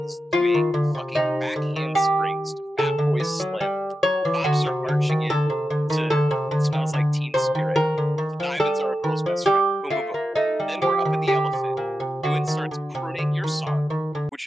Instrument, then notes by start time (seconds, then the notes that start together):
lute
Already playing: D3 A#4
0.33 F3 F4
0.55 D#3
0.74 D3
0.95 C3
1.15 C3 D#4
1.56 D3
1.76 D#3
1.95 G4
2.79 C#3 A4
2.98 D3
3.20 E3
3.40 F#3
3.61 G3
4.03 F#3 C#5
4.25 E3
4.44 D3 F#4
4.66 C3
4.88 D3
5.09 D#3
5.30 D3 A4
5.50 C3
5.70 D3
5.90 D#3
6.10 D3 A4
6.31 C3
6.51 D3
6.73 D#3
6.93 D3
7.34 C3 C5
7.55 D#3
7.76 D#3 A#4
7.98 D3
8.18 D#3
8.40 F3
8.60 G3 A4
9.04 D#3
9.26 F3
9.46 G3 G4
9.90 A3 F4
10.14 A#3
10.35 A3 D#4
10.60 G3
10.82 F3 G4
11.05 D#3
11.28 D3 G4
11.53 C3
11.77 A#2
12.00 C3
12.23 D3 F#4
12.48 D#3
12.71 D3
12.95 C3
13.18 D3
13.44 D#3
13.67 D3
13.90 D#3
14.15 D3